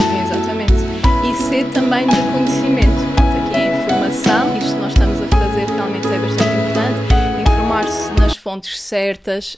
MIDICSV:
0, 0, Header, 1, 5, 480
1, 0, Start_track
1, 0, Tempo, 714116
1, 700, Time_signature, 6, 3, 24, 8
1, 5599, End_track
2, 0, Start_track
2, 0, Title_t, "Grand piano"
2, 0, Program_c, 0, 0
2, 0, Note_on_c, 0, 81, 83
2, 697, Note_on_c, 0, 83, 98
2, 718, Note_off_c, 0, 81, 0
2, 1401, Note_on_c, 0, 80, 91
2, 1440, Note_off_c, 0, 83, 0
2, 2123, Note_off_c, 0, 80, 0
2, 2133, Note_on_c, 0, 80, 91
2, 2359, Note_off_c, 0, 80, 0
2, 2378, Note_on_c, 0, 76, 80
2, 2616, Note_on_c, 0, 78, 85
2, 2626, Note_off_c, 0, 76, 0
2, 2670, Note_off_c, 0, 78, 0
2, 2863, Note_on_c, 0, 78, 81
2, 3575, Note_on_c, 0, 80, 87
2, 3602, Note_off_c, 0, 78, 0
2, 4030, Note_off_c, 0, 80, 0
2, 4303, Note_on_c, 0, 76, 81
2, 4778, Note_on_c, 0, 78, 93
2, 4795, Note_off_c, 0, 76, 0
2, 5001, Note_off_c, 0, 78, 0
2, 5012, Note_on_c, 0, 80, 99
2, 5599, Note_off_c, 0, 80, 0
2, 5599, End_track
3, 0, Start_track
3, 0, Title_t, "Felt piano"
3, 0, Program_c, 1, 0
3, 0, Note_on_c, 1, 57, 76
3, 0, Note_on_c, 1, 64, 76
3, 0, Note_on_c, 1, 66, 90
3, 152, Note_off_c, 1, 57, 0
3, 153, Note_off_c, 1, 64, 0
3, 154, Note_off_c, 1, 66, 0
3, 212, Note_on_c, 1, 57, 66
3, 215, Note_on_c, 1, 64, 61
3, 216, Note_on_c, 1, 66, 74
3, 391, Note_off_c, 1, 57, 0
3, 392, Note_off_c, 1, 64, 0
3, 393, Note_off_c, 1, 66, 0
3, 454, Note_on_c, 1, 57, 68
3, 456, Note_on_c, 1, 64, 59
3, 458, Note_on_c, 1, 66, 75
3, 632, Note_off_c, 1, 57, 0
3, 633, Note_off_c, 1, 64, 0
3, 634, Note_off_c, 1, 66, 0
3, 695, Note_on_c, 1, 59, 90
3, 695, Note_on_c, 1, 61, 83
3, 699, Note_on_c, 1, 64, 97
3, 872, Note_off_c, 1, 59, 0
3, 872, Note_off_c, 1, 61, 0
3, 874, Note_off_c, 1, 64, 0
3, 932, Note_on_c, 1, 59, 60
3, 933, Note_on_c, 1, 61, 62
3, 937, Note_on_c, 1, 64, 69
3, 1110, Note_off_c, 1, 59, 0
3, 1111, Note_off_c, 1, 61, 0
3, 1113, Note_off_c, 1, 64, 0
3, 1172, Note_on_c, 1, 59, 72
3, 1172, Note_on_c, 1, 61, 65
3, 1175, Note_on_c, 1, 64, 75
3, 1351, Note_off_c, 1, 59, 0
3, 1351, Note_off_c, 1, 61, 0
3, 1352, Note_off_c, 1, 64, 0
3, 1409, Note_on_c, 1, 59, 83
3, 1413, Note_on_c, 1, 61, 77
3, 1414, Note_on_c, 1, 64, 86
3, 1589, Note_off_c, 1, 59, 0
3, 1591, Note_off_c, 1, 61, 0
3, 1592, Note_off_c, 1, 64, 0
3, 1651, Note_on_c, 1, 59, 68
3, 1654, Note_on_c, 1, 61, 63
3, 1657, Note_on_c, 1, 64, 73
3, 1830, Note_off_c, 1, 59, 0
3, 1831, Note_off_c, 1, 61, 0
3, 1833, Note_off_c, 1, 64, 0
3, 1899, Note_on_c, 1, 59, 65
3, 1900, Note_on_c, 1, 61, 61
3, 1903, Note_on_c, 1, 64, 76
3, 2074, Note_off_c, 1, 59, 0
3, 2074, Note_off_c, 1, 61, 0
3, 2076, Note_off_c, 1, 64, 0
3, 2133, Note_on_c, 1, 59, 85
3, 2133, Note_on_c, 1, 61, 82
3, 2136, Note_on_c, 1, 64, 97
3, 2311, Note_off_c, 1, 59, 0
3, 2311, Note_off_c, 1, 61, 0
3, 2312, Note_off_c, 1, 64, 0
3, 2381, Note_on_c, 1, 59, 69
3, 2384, Note_on_c, 1, 61, 63
3, 2384, Note_on_c, 1, 64, 75
3, 2555, Note_off_c, 1, 59, 0
3, 2556, Note_off_c, 1, 61, 0
3, 2556, Note_off_c, 1, 64, 0
3, 2619, Note_on_c, 1, 61, 65
3, 2620, Note_on_c, 1, 59, 72
3, 2621, Note_on_c, 1, 64, 74
3, 2794, Note_off_c, 1, 59, 0
3, 2794, Note_off_c, 1, 61, 0
3, 2795, Note_off_c, 1, 64, 0
3, 2852, Note_on_c, 1, 59, 85
3, 2853, Note_on_c, 1, 61, 76
3, 2857, Note_on_c, 1, 64, 97
3, 3030, Note_off_c, 1, 59, 0
3, 3031, Note_off_c, 1, 61, 0
3, 3033, Note_off_c, 1, 64, 0
3, 3096, Note_on_c, 1, 59, 66
3, 3097, Note_on_c, 1, 61, 66
3, 3099, Note_on_c, 1, 64, 83
3, 3272, Note_off_c, 1, 59, 0
3, 3272, Note_off_c, 1, 61, 0
3, 3274, Note_off_c, 1, 64, 0
3, 3336, Note_on_c, 1, 59, 70
3, 3338, Note_on_c, 1, 61, 63
3, 3341, Note_on_c, 1, 64, 77
3, 3512, Note_off_c, 1, 59, 0
3, 3513, Note_off_c, 1, 61, 0
3, 3514, Note_off_c, 1, 64, 0
3, 3573, Note_on_c, 1, 61, 84
3, 3574, Note_on_c, 1, 57, 93
3, 3577, Note_on_c, 1, 68, 102
3, 3750, Note_off_c, 1, 61, 0
3, 3751, Note_off_c, 1, 57, 0
3, 3752, Note_off_c, 1, 68, 0
3, 3814, Note_on_c, 1, 57, 72
3, 3815, Note_on_c, 1, 61, 63
3, 3818, Note_on_c, 1, 68, 74
3, 3991, Note_off_c, 1, 57, 0
3, 3991, Note_off_c, 1, 61, 0
3, 3993, Note_off_c, 1, 68, 0
3, 4055, Note_on_c, 1, 57, 73
3, 4057, Note_on_c, 1, 61, 67
3, 4061, Note_on_c, 1, 68, 85
3, 4231, Note_off_c, 1, 57, 0
3, 4232, Note_off_c, 1, 61, 0
3, 4234, Note_off_c, 1, 68, 0
3, 4291, Note_on_c, 1, 57, 89
3, 4294, Note_on_c, 1, 61, 86
3, 4297, Note_on_c, 1, 68, 98
3, 4469, Note_off_c, 1, 57, 0
3, 4471, Note_off_c, 1, 61, 0
3, 4472, Note_off_c, 1, 68, 0
3, 4534, Note_on_c, 1, 57, 70
3, 4537, Note_on_c, 1, 61, 70
3, 4537, Note_on_c, 1, 68, 76
3, 4710, Note_off_c, 1, 57, 0
3, 4712, Note_off_c, 1, 61, 0
3, 4712, Note_off_c, 1, 68, 0
3, 4775, Note_on_c, 1, 57, 69
3, 4777, Note_on_c, 1, 61, 64
3, 4779, Note_on_c, 1, 68, 79
3, 4951, Note_off_c, 1, 57, 0
3, 4952, Note_off_c, 1, 61, 0
3, 4953, Note_off_c, 1, 68, 0
3, 5009, Note_on_c, 1, 63, 91
3, 5014, Note_on_c, 1, 64, 82
3, 5014, Note_on_c, 1, 68, 99
3, 5188, Note_off_c, 1, 63, 0
3, 5190, Note_off_c, 1, 64, 0
3, 5191, Note_off_c, 1, 68, 0
3, 5251, Note_on_c, 1, 63, 66
3, 5254, Note_on_c, 1, 64, 61
3, 5257, Note_on_c, 1, 68, 73
3, 5429, Note_off_c, 1, 63, 0
3, 5430, Note_off_c, 1, 64, 0
3, 5432, Note_off_c, 1, 68, 0
3, 5490, Note_on_c, 1, 63, 66
3, 5494, Note_on_c, 1, 64, 70
3, 5497, Note_on_c, 1, 68, 83
3, 5599, Note_off_c, 1, 63, 0
3, 5599, Note_off_c, 1, 64, 0
3, 5599, Note_off_c, 1, 68, 0
3, 5599, End_track
4, 0, Start_track
4, 0, Title_t, "String section"
4, 0, Program_c, 2, 48
4, 0, Note_on_c, 2, 42, 80
4, 0, Note_on_c, 2, 54, 68
4, 0, Note_on_c, 2, 59, 63
4, 0, Note_on_c, 2, 64, 66
4, 0, Note_on_c, 2, 69, 78
4, 673, Note_off_c, 2, 59, 0
4, 675, Note_off_c, 2, 42, 0
4, 675, Note_off_c, 2, 69, 0
4, 676, Note_off_c, 2, 54, 0
4, 695, Note_on_c, 2, 49, 74
4, 695, Note_on_c, 2, 61, 63
4, 696, Note_on_c, 2, 56, 65
4, 698, Note_on_c, 2, 71, 80
4, 3549, Note_off_c, 2, 49, 0
4, 3549, Note_off_c, 2, 61, 0
4, 3550, Note_off_c, 2, 56, 0
4, 3550, Note_off_c, 2, 71, 0
4, 3552, Note_off_c, 2, 64, 0
4, 3574, Note_on_c, 2, 61, 73
4, 3576, Note_on_c, 2, 45, 76
4, 3576, Note_on_c, 2, 68, 68
4, 3577, Note_on_c, 2, 52, 70
4, 3579, Note_on_c, 2, 71, 83
4, 5001, Note_off_c, 2, 61, 0
4, 5002, Note_off_c, 2, 45, 0
4, 5003, Note_off_c, 2, 71, 0
4, 5015, Note_on_c, 2, 40, 71
4, 5017, Note_on_c, 2, 66, 71
4, 5020, Note_on_c, 2, 63, 72
4, 5599, Note_off_c, 2, 40, 0
4, 5599, Note_off_c, 2, 52, 0
4, 5599, Note_off_c, 2, 63, 0
4, 5599, Note_off_c, 2, 66, 0
4, 5599, Note_off_c, 2, 68, 0
4, 5599, End_track
5, 0, Start_track
5, 0, Title_t, "Drums"
5, 0, Note_on_c, 9, 38, 104
5, 64, Note_off_c, 9, 38, 0
5, 225, Note_on_c, 9, 51, 38
5, 293, Note_off_c, 9, 51, 0
5, 458, Note_on_c, 9, 36, 78
5, 460, Note_on_c, 9, 51, 51
5, 526, Note_off_c, 9, 36, 0
5, 527, Note_off_c, 9, 51, 0
5, 699, Note_on_c, 9, 51, 55
5, 700, Note_on_c, 9, 36, 86
5, 766, Note_off_c, 9, 51, 0
5, 767, Note_off_c, 9, 36, 0
5, 943, Note_on_c, 9, 51, 38
5, 1010, Note_off_c, 9, 51, 0
5, 1175, Note_on_c, 9, 51, 45
5, 1242, Note_off_c, 9, 51, 0
5, 1418, Note_on_c, 9, 51, 63
5, 1432, Note_on_c, 9, 38, 106
5, 1485, Note_off_c, 9, 51, 0
5, 1499, Note_off_c, 9, 38, 0
5, 1657, Note_on_c, 9, 51, 38
5, 1724, Note_off_c, 9, 51, 0
5, 1896, Note_on_c, 9, 36, 74
5, 1896, Note_on_c, 9, 51, 53
5, 1963, Note_off_c, 9, 36, 0
5, 1964, Note_off_c, 9, 51, 0
5, 2133, Note_on_c, 9, 51, 54
5, 2137, Note_on_c, 9, 36, 94
5, 2201, Note_off_c, 9, 51, 0
5, 2205, Note_off_c, 9, 36, 0
5, 2379, Note_on_c, 9, 51, 38
5, 2447, Note_off_c, 9, 51, 0
5, 2616, Note_on_c, 9, 51, 44
5, 2683, Note_off_c, 9, 51, 0
5, 2850, Note_on_c, 9, 51, 70
5, 2864, Note_on_c, 9, 38, 103
5, 2918, Note_off_c, 9, 51, 0
5, 2931, Note_off_c, 9, 38, 0
5, 3097, Note_on_c, 9, 51, 38
5, 3164, Note_off_c, 9, 51, 0
5, 3332, Note_on_c, 9, 51, 57
5, 3334, Note_on_c, 9, 36, 74
5, 3399, Note_off_c, 9, 51, 0
5, 3401, Note_off_c, 9, 36, 0
5, 3572, Note_on_c, 9, 51, 53
5, 3576, Note_on_c, 9, 36, 84
5, 3639, Note_off_c, 9, 51, 0
5, 3643, Note_off_c, 9, 36, 0
5, 3818, Note_on_c, 9, 51, 37
5, 3885, Note_off_c, 9, 51, 0
5, 4053, Note_on_c, 9, 51, 43
5, 4121, Note_off_c, 9, 51, 0
5, 4290, Note_on_c, 9, 51, 67
5, 4304, Note_on_c, 9, 38, 102
5, 4357, Note_off_c, 9, 51, 0
5, 4371, Note_off_c, 9, 38, 0
5, 4535, Note_on_c, 9, 51, 37
5, 4603, Note_off_c, 9, 51, 0
5, 4773, Note_on_c, 9, 36, 76
5, 4773, Note_on_c, 9, 51, 51
5, 4840, Note_off_c, 9, 36, 0
5, 4840, Note_off_c, 9, 51, 0
5, 5016, Note_on_c, 9, 36, 96
5, 5018, Note_on_c, 9, 51, 53
5, 5083, Note_off_c, 9, 36, 0
5, 5086, Note_off_c, 9, 51, 0
5, 5260, Note_on_c, 9, 51, 41
5, 5327, Note_off_c, 9, 51, 0
5, 5495, Note_on_c, 9, 36, 73
5, 5495, Note_on_c, 9, 51, 42
5, 5562, Note_off_c, 9, 36, 0
5, 5562, Note_off_c, 9, 51, 0
5, 5599, End_track
0, 0, End_of_file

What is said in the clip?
Exatamente. E ser também de conhecimento. Pronto, aqui é a informação. Isto que nós estamos a fazer realmente é bastante importante. Informar-se nas fontes certas.